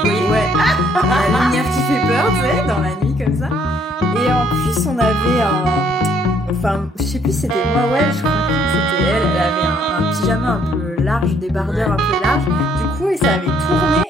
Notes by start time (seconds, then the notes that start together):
0.03 G#2 F3 F#4
0.28 A#1 D#3
0.54 D#3 G#4
0.66 D#2
0.78 F3
1.02 C#2 F#3 F#4
1.27 D#2 F3
1.53 D#3 F#4
1.65 D#2
1.78 C#3
1.91 muted fingered electric bass stroke
2.03 G#2 D#3
2.27 A#1 F#3
2.52 F3
2.65 D#2
2.77 D#3
3.02 C#2 C#3
3.26 D#2 C#3
3.51 D#3 D#4
3.64 D#2
3.90 muted fingered electric bass stroke
4.01 G#2 F3 F#4
4.15 G#4
4.27 A#1 D#3
4.51 D#3
4.65 D#2
4.76 F3
5.01 C#2 F#3 G#4
5.25 D#2 F3
5.51 D#3
5.64 D#2 F#4
5.76 C#3
5.89 muted fingered electric bass stroke
6.01 G#2 D#3
6.25 A#1 F#3
6.50 F3
6.63 D#2
6.75 muted clean electric guitar stroke
6.99 C#2 C#3
7.25 D#2 C#3
7.50 A#3, muted clean electric guitar stroke
7.64 D#2
7.75 C#3
7.89 muted fingered electric bass stroke
7.99 G#2 F3 C#4
8.24 A#1 D#3 D#4
8.48 D#3 C#4
8.64 D#2
8.74 F3
8.99 C#2 F#3
9.12 D#4
9.24 D#2 F3
9.62 D#2
9.88 muted fingered electric bass stroke
9.98 G#2 D#3
10.23 A#1 F#3
10.48 F3
10.62 D#2
10.73 D#3
10.98 C#2 C#3
11.22 D#2 F3
11.49 D#2
11.73 A#1
11.86 A#1 D#3
11.98 G#4
12.12 F#4, muted fingered electric bass stroke
12.24 C#2 F#4
12.35 C#3
12.47 D#2 F3 D#4
12.60 C#3, muted fingered electric bass stroke
12.75 C#2
12.84 C#3
13.21 D#2 F3 C#4
13.46 D#2 C#3 D#4
13.72 A#1 D#3
13.86 A#1
13.96 F3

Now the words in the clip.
voyez. Ouais. la lumière qui fait peur, tu sais, dans la nuit comme ça. Et en plus, on avait un, enfin, je sais plus si c'était moi ouais, je crois que c'était elle. Elle avait un, pyjama un peu large, des bardeurs un peu larges. Du coup, et ça avait tourné